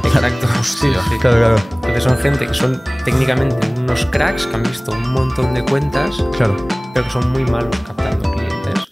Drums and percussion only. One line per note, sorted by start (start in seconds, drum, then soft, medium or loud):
0.04 kick loud
0.04 closed hi-hat medium
0.04 crash medium
0.17 closed hi-hat soft
0.29 closed hi-hat medium
0.43 closed hi-hat soft
0.55 snare loud
0.55 clap medium
0.55 closed hi-hat medium
0.69 closed hi-hat medium
0.81 closed hi-hat medium
0.94 closed hi-hat medium
1.07 kick loud
1.07 closed hi-hat medium
1.20 closed hi-hat medium
1.32 kick medium
1.32 closed hi-hat medium
1.45 closed hi-hat soft
1.57 snare loud
1.57 clap medium
1.57 closed hi-hat loud
1.71 closed hi-hat medium
1.83 closed hi-hat medium
1.97 closed hi-hat medium
2.09 kick loud
2.09 closed hi-hat medium
2.22 closed hi-hat medium
2.35 closed hi-hat medium
2.48 closed hi-hat soft
2.60 snare loud
2.60 clap medium
2.60 closed hi-hat medium
2.74 closed hi-hat medium
2.86 closed hi-hat medium
2.99 closed hi-hat medium
3.12 kick loud
3.12 closed hi-hat medium
3.25 closed hi-hat medium
3.37 kick medium
3.37 closed hi-hat medium
3.50 closed hi-hat medium
3.62 snare loud
3.62 clap medium
3.62 closed hi-hat medium
3.76 closed hi-hat medium
3.88 closed hi-hat medium
4.02 kick loud
4.02 closed hi-hat medium
4.14 kick loud
4.14 closed hi-hat medium
4.28 closed hi-hat medium
4.40 closed hi-hat medium
4.53 closed hi-hat soft
4.65 snare loud
4.65 clap medium
4.65 closed hi-hat medium
4.79 closed hi-hat medium
4.91 closed hi-hat medium
5.04 closed hi-hat medium
5.17 kick loud
5.17 closed hi-hat medium
5.30 closed hi-hat medium
5.42 kick medium
5.42 closed hi-hat medium
5.56 closed hi-hat medium
5.68 snare loud
5.68 clap medium
5.68 closed hi-hat loud
5.82 closed hi-hat medium
5.94 closed hi-hat medium
6.07 closed hi-hat medium
6.19 kick loud
6.19 closed hi-hat medium
6.33 closed hi-hat soft
6.45 closed hi-hat medium
6.58 closed hi-hat soft
6.70 snare loud
6.70 clap medium
6.70 closed hi-hat medium
6.84 closed hi-hat medium
6.96 closed hi-hat medium
7.09 closed hi-hat medium
7.22 kick loud
7.22 closed hi-hat medium
7.35 closed hi-hat medium
7.47 kick medium
7.47 closed hi-hat medium
7.61 closed hi-hat medium
7.73 snare loud
7.73 clap medium
7.73 closed hi-hat loud
7.87 closed hi-hat medium
7.99 kick medium
7.99 open hi-hat medium
8.12 kick loud
8.12 closed hi-hat medium
8.24 kick loud
8.24 closed hi-hat medium
8.38 closed hi-hat soft
8.50 closed hi-hat medium
8.64 closed hi-hat soft
8.76 snare loud
8.76 clap medium
8.76 closed hi-hat medium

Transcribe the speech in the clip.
Exacto. Hostia. Sí. Claro, claro, Entonces son gente que son técnicamente unos cracks, que han visto un montón de cuentas, claro. pero que son muy malos captando clientes.